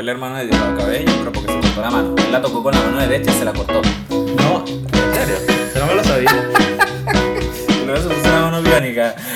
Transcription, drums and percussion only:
0.52 kick loud
0.52 snare loud
0.52 closed hi-hat medium
0.52 tambourine medium
0.79 kick medium
0.79 closed hi-hat medium
0.79 tambourine medium
0.94 closed hi-hat soft
1.07 snare loud
1.07 closed hi-hat medium
1.07 tambourine medium
1.34 kick medium
1.34 closed hi-hat medium
1.34 tambourine medium
1.62 kick medium
1.62 snare loud
1.62 closed hi-hat medium
1.62 tambourine medium
1.90 closed hi-hat medium
1.90 tambourine soft
2.17 snare loud
2.17 closed hi-hat medium
2.17 tambourine medium
2.32 closed hi-hat soft
2.44 closed hi-hat medium
2.44 tambourine soft
2.73 kick loud
2.73 snare loud
2.73 closed hi-hat medium
2.73 tambourine medium
3.00 kick medium
3.00 closed hi-hat medium
3.00 tambourine medium
3.27 snare loud
3.27 closed hi-hat medium
3.27 tambourine medium
3.55 kick medium
3.55 closed hi-hat medium
3.55 tambourine medium
3.83 kick loud
3.83 snare loud
3.83 closed hi-hat medium
3.83 tambourine medium
4.11 closed hi-hat medium
4.11 tambourine medium
4.26 snare soft
4.38 snare loud
4.38 closed hi-hat medium
4.38 tambourine medium
4.66 closed hi-hat medium
4.66 tambourine soft
4.93 kick loud
4.93 snare loud
4.93 closed hi-hat medium
4.93 tambourine medium
5.21 kick medium
5.21 closed hi-hat medium
5.21 tambourine medium
5.35 closed hi-hat medium
5.48 snare loud
5.48 closed hi-hat medium
5.48 tambourine medium
5.76 kick medium
5.76 closed hi-hat medium
5.76 tambourine medium
6.04 kick medium
6.04 snare loud
6.04 closed hi-hat medium
6.04 tambourine medium
6.31 closed hi-hat medium
6.31 tambourine medium
6.59 snare loud
6.59 closed hi-hat medium
6.59 tambourine medium
6.86 closed hi-hat medium
6.86 tambourine soft
7.14 kick medium
7.14 snare loud
7.14 closed hi-hat medium
7.14 tambourine medium
7.41 kick medium
7.41 closed hi-hat medium
7.41 tambourine medium
7.55 closed hi-hat soft
7.69 snare loud
7.69 closed hi-hat medium
7.69 tambourine medium
7.96 kick medium
7.96 closed hi-hat medium
7.96 tambourine medium
8.24 kick loud
8.24 snare loud
8.24 crash medium
8.65 kick loud
8.65 snare medium
8.65 crash medium

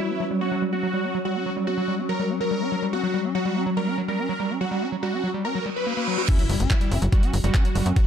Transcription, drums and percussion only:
6.29 kick loud
6.29 closed hi-hat medium
6.29 crash loud
6.39 closed hi-hat medium
6.50 open hi-hat loud
6.60 closed hi-hat medium
6.71 kick loud
6.71 clap loud
6.71 closed hi-hat medium
6.81 closed hi-hat medium
6.92 open hi-hat medium
7.02 closed hi-hat medium
7.12 kick loud
7.12 closed hi-hat medium
7.23 closed hi-hat medium
7.33 open hi-hat loud
7.44 closed hi-hat medium
7.54 kick loud
7.54 clap loud
7.54 closed hi-hat medium
7.65 closed hi-hat medium
7.75 open hi-hat loud
7.86 closed hi-hat medium
7.96 kick loud
7.96 closed hi-hat medium

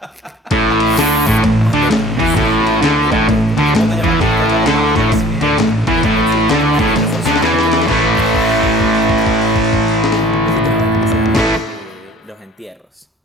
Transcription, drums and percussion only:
0.51 kick loud
0.51 ride medium
0.80 ride medium
0.97 snare loud
0.97 ride loud
1.27 kick loud
1.27 snare soft
1.27 ride medium
1.44 kick medium
1.44 ride medium
1.73 ride medium
1.91 snare loud
1.91 ride loud
2.19 kick loud
2.19 ride medium
2.37 kick loud
2.37 ride medium
2.67 ride medium
2.83 snare loud
2.83 ride loud
3.12 kick loud
3.12 ride medium
3.29 kick medium
3.29 ride medium
3.58 ride medium
3.75 snare loud
3.75 ride medium
4.04 kick loud
4.04 ride medium
4.21 kick loud
4.21 ride medium
4.50 ride medium
4.66 snare loud
4.66 ride loud
4.95 kick loud
4.95 ride medium
5.12 kick medium
5.12 ride medium
5.41 ride medium
5.58 snare loud
5.58 ride medium
5.87 kick loud
5.87 ride medium
6.03 kick medium
6.03 ride medium
6.32 ride medium
6.50 snare loud
6.50 ride loud
6.79 kick loud
6.79 snare soft
6.79 ride medium
6.96 snare medium
6.96 ride medium
7.13 snare medium
7.26 snare medium
7.26 ride medium
7.36 snare medium
7.42 snare medium
7.42 ride medium
7.59 snare medium
7.72 snare loud
7.72 ride medium
7.82 snare medium
7.88 kick medium
7.88 crash medium
8.17 kick medium
8.17 crash soft
8.26 crash soft
8.34 kick medium
8.34 crash soft
8.49 crash soft
8.63 kick medium
8.63 crash soft
8.72 crash soft
8.80 kick medium
8.80 crash soft
8.95 crash soft
9.09 kick medium
9.09 crash soft
9.18 crash soft
9.26 kick medium
9.26 crash medium
9.41 crash soft
9.56 kick medium
9.56 crash medium
9.64 crash medium
9.73 kick medium
9.73 crash medium
9.88 crash soft
10.04 snare medium
10.12 snare medium
10.19 high tom medium
10.34 high tom loud
10.48 high tom medium
10.57 mid tom medium
10.66 mid tom loud
10.80 mid tom medium
10.95 mid tom medium
11.03 mid tom loud
11.12 floor tom loud
11.26 floor tom loud
11.35 kick loud
11.35 snare medium
11.35 crash loud

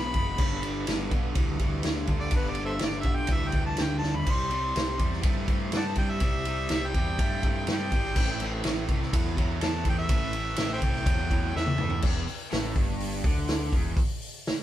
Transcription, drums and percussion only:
0.14 kick medium
0.14 ride medium
0.38 kick loud
0.38 crash medium
0.63 ride medium
0.87 snare loud
0.87 ride loud
1.11 kick medium
1.11 ride medium
1.35 kick loud
1.35 ride loud
1.59 kick medium
1.59 ride medium
1.83 snare loud
1.83 ride medium
2.07 kick medium
2.07 ride medium
2.31 kick loud
2.31 ride loud
2.55 ride medium
2.79 snare loud
2.79 ride loud
3.03 kick medium
3.03 ride medium
3.27 kick loud
3.27 ride loud
3.52 kick medium
3.52 ride medium
3.77 snare loud
3.77 ride medium
4.03 snare medium
4.14 floor tom medium
4.26 kick loud
4.26 crash medium
4.51 ride medium
4.76 snare loud
4.76 ride medium
4.99 kick medium
4.99 ride medium
5.13 snare soft
5.23 kick loud
5.23 ride loud
5.48 kick medium
5.48 ride medium
5.72 snare loud
5.72 ride loud
5.95 kick medium
5.95 ride medium
6.20 kick loud
6.20 ride medium
6.45 ride medium
6.69 snare loud
6.69 ride loud
6.94 kick medium
6.94 ride medium
7.19 kick loud
7.19 ride loud
7.43 kick medium
7.43 ride medium
7.67 snare loud
7.67 ride medium
7.92 kick medium
7.92 ride medium
8.05 snare soft
8.16 kick loud
8.16 crash loud
8.40 ride medium
8.64 snare loud
8.64 ride loud
8.88 kick medium
8.88 ride medium
9.03 snare soft
9.13 kick loud
9.13 ride loud
9.37 kick medium
9.37 ride medium
9.61 snare loud
9.61 ride loud
9.85 kick medium
9.85 ride medium
10.09 kick loud
10.09 ride loud
10.33 ride medium
10.56 snare loud
10.56 ride loud
10.82 kick medium
10.82 ride medium
10.95 snare soft
11.06 kick loud
11.06 ride loud
11.31 kick medium
11.31 ride medium
11.56 snare medium
11.67 high tom medium
11.78 mid tom loud
11.90 floor tom medium
12.02 kick loud
12.02 crash loud
12.28 open hi-hat medium
12.51 snare loud
12.51 open hi-hat medium
12.76 kick loud
12.76 open hi-hat medium
13.00 open hi-hat loud
13.24 kick loud
13.24 open hi-hat medium
13.47 snare loud
13.47 open hi-hat medium
13.72 kick loud
13.72 open hi-hat medium
13.97 kick loud
13.97 open hi-hat medium
14.21 open hi-hat medium
14.46 snare loud
14.46 open hi-hat medium

